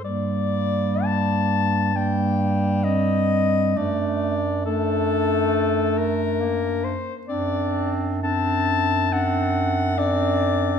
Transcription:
<<
  \new Staff \with { instrumentName = "Soprano saxophone" } { \time 4/4 \key g \minor \tempo 4 = 67 d''4 a''4 g''4 ees''4 | d''4 a'4. bes'4 c''8 | d''8 r8 a''4 fis''4 d''4 | }
  \new Staff \with { instrumentName = "Clarinet" } { \time 4/4 \key g \minor bes2 bes4 c'4 | d'4 d'2~ d'8 r8 | d'4 d'4 d'4 d'4 | }
  \new Staff \with { instrumentName = "Clarinet" } { \time 4/4 \key g \minor g2 g2 | a4 a2 bes8 r8 | c'4 c'4 c'4 c'4 | }
  \new Staff \with { instrumentName = "Bass clarinet" } { \clef bass \time 4/4 \key g \minor g,1 | fis,2.~ fis,8 r8 | fis,1 | }
>>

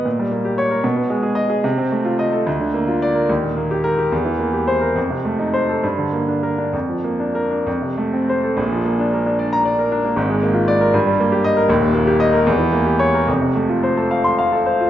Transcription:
<<
  \new Staff \with { instrumentName = "Grand piano" } { \time 6/8 \key gis \dorian \tempo 4. = 73 r4 des''8 r4 dis''8 | \key bes \major r4 ees''8 r4 d''8 | r4 bes'8 r4 c''8 | r4 c''8 r4 bes'8 |
r4 bes'8 r4 c''8 | r4. r16 bes''8 r8. | r4 d''8 r4 ees''8 | r4 ees''8 r4 cis''8 |
r4. r16 c'''8 r8. | }
  \new Staff \with { instrumentName = "Grand piano" } { \time 6/8 \key gis \dorian bes,16 g16 bes16 g'8 bes'16 b,16 b16 gis16 gis'8 gis'16 | \key bes \major c16 c'16 a16 f'8 a'16 d,16 d16 bes16 f'8 bes'16 | ees,16 bes,16 bes16 g'8 g'16 e,16 e16 bes16 g'8 bes'16 | f,16 c16 a16 ees'8 a'16 g,16 d16 bes16 d'8 d'16 |
f,16 f16 bes16 d'8 d'16 f,16 c16 a16 c'8 a'16 | <bes,, bes,>16 f16 bes16 d'16 bes'16 d'16 d''8 d''16 bes'16 d'16 bes16 | <aes,, aes,>16 aes16 bes16 f'8 bes'16 g,16 g16 bes16 g'8 bes'16 | <ees,, ees,>16 bes,16 bes16 g'8 bes'16 e,16 e16 bes16 g'8 bes'16 |
<f,, f,>16 c16 a16 f'16 c''16 a'16 f''8 f''16 a'16 c''16 f'16 | }
>>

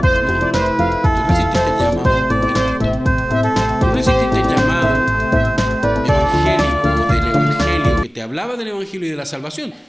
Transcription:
<<
  \new Staff \with { instrumentName = "Analog polysynth" } { \time 4/4 \key a \minor \tempo 4 = 119 c''8 r16 d''16 c''8 f''16 r8. f''8 c''16 r16 d''16 r16 | c''8 r16 d''16 c''8 e''16 r8. e''8 c''16 r16 c''16 r16 | c''8 r16 d''16 c''8 e''16 r8. e''8 c''16 r16 d''16 r16 | d''8 r16 e''16 d''8 f''16 r8. f''8 d''16 r16 d''16 r16 | }
  \new Staff \with { instrumentName = "Melodica" } { \time 4/4 \key a \minor c''4 b'4 a'4 a'8. r16 | c''8 d''4 r8 c''8. a'8. g'8 | g'4 c''2 c''8 b'8 | a'4 d''4 f''4 d''4 | }
  \new Staff \with { instrumentName = "Synth pluck" } { \time 4/4 \key a \minor r8 <f a c' f' g'>16 <f a c' f' a'>16 r8 <f a c' f' a'>16 r8. <f a c' f' a'>16 r8. <f a c' f' a'>16 <f a c' f' a'>16 | r8 <a b c' e' a'>16 <a b c' e' a'>16 r8 <a b c' e' a'>16 r8. <a b c' e' a'>16 r8. <a b c' e' a'>16 <a b c' e' a'>16 | r8 <a b c' e' g'>16 <a b c' e' a'>16 r8 <a b c' e' a'>16 r8. <a b c' e' c''>16 r8. <a b c' e' a'>16 <a b c' e' a'>16 | r8 <f a d' f' a'>16 <f a d' f' a'>16 r8 <f a d' f' a'>16 r8. <f a d' f' a'>16 r8. <f a d' f' a'>16 <f a d' f' a'>16 | }
  \new Staff \with { instrumentName = "Analog synth pad" } { \time 4/4 \key a \minor << { <c e'>1 | <c c'>1~ | <c c'>1 | <d f'>1 | } \\ { a1~ | a1~ | a1~ | a1 | } >> }
  \new Staff \with { instrumentName = "FM bass" } { \clef bass \time 4/4 \key a \minor f,,8 f,,8 f,,8 f,,8 f,,8 f,8 f,,8 f,,8 | a,,8 a,,8 a,,8 a,,8 a,,8 a,8 a,,8 a,,8 | a,,8 a,,8 a,,8 a,,8 a,,8 a,8 a,,8 a,,8 | d,8 d,8 d,8 d,8 d,8 d8 d,8 d,8 | }
  \new DrumStaff \with { instrumentName = "Drums" } \drummode { \time 4/4 <hh bd>16 hh16 hh16 hh16 <hh sn>16 hh16 hh16 hh16 <hh bd>16 hh16 <hh bd>16 hh16 <hh sn>16 hh16 hho16 hh16 | <hh bd>16 hh16 hh16 hh16 <hh sn>16 hh16 hh16 hh16 <hh bd>16 hh16 hh16 hh16 <hh sn>16 hh16 <hh bd>16 hh16 | <hh bd>16 hh16 hh16 hh16 <hh sn>16 hh16 hh16 hh16 hh16 hh16 <hh bd>16 hh16 <hh sn>16 hh16 hh16 hh16 | <hh bd>16 hh16 hh16 hh16 <hh sn>16 hh16 hh16 hh16 <hh bd>16 hh16 hh16 hh16 <hh sn>16 hh16 <hh bd>16 hh16 | }
>>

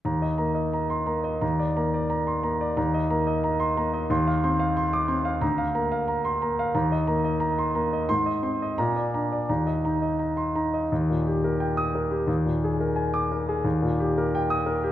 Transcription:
<<
  \new Staff \with { instrumentName = "Grand piano" } { \time 2/4 \key ees \major \tempo 4 = 88 << { r4 r16 c'''16 r8 | r4 r16 c'''16 r8 | r4 r16 c'''16 r8 | r4 r16 d'''16 r8 |
r4 r16 c'''16 r8 | r4 r16 c'''16 r8 | c'''8 r8 bes''8 r8 | r4 r16 c'''16 r8 |
r4 r16 ees'''8 r16 | r4 r16 d'''8 r16 | r4 r16 ees'''8 r16 | } \\ { bes''16 ees''16 bes''16 ees''16 bes''8 bes''16 ees''16 | bes''16 d''16 bes''16 d''16 bes''8 bes''16 d''16 | bes''16 ees''16 bes''16 ees''16 bes''8 bes''16 ees''16 | c'''16 f''16 c'''16 f''16 c'''8 c'''16 f''16 |
bes''16 f''16 bes''16 f''16 bes''8 bes''16 f''16 | bes''16 ees''16 bes''16 ees''16 bes''8 bes''16 ees''16 | r16 ees''16 c'''16 ees''16 r16 d''16 bes''16 d''16 | bes''16 ees''16 bes''16 ees''16 bes''8 bes''16 ees''16 |
r2 | r2 | r2 | } >> }
  \new Staff \with { instrumentName = "Grand piano" } { \time 2/4 \key ees \major ees,8 bes8 r8 bes8 | ees,8 bes8 r8 bes8 | ees,8 bes8 r8 bes8 | ees,8 c'8 r8 c'8 |
d,8 bes8 r8 bes8 | ees,8 bes8 r8 bes8 | aes,8 c'8 bes,8 d'8 | ees,8 ees'8 r8 ees'8 |
ees,16 bes,16 g'16 bes'16 g''8 bes'16 g'16 | ees,16 bes,16 aes'16 bes'16 aes''8 bes'16 aes'16 | ees,16 bes,16 g'16 bes'16 g''8 bes'16 g'16 | }
>>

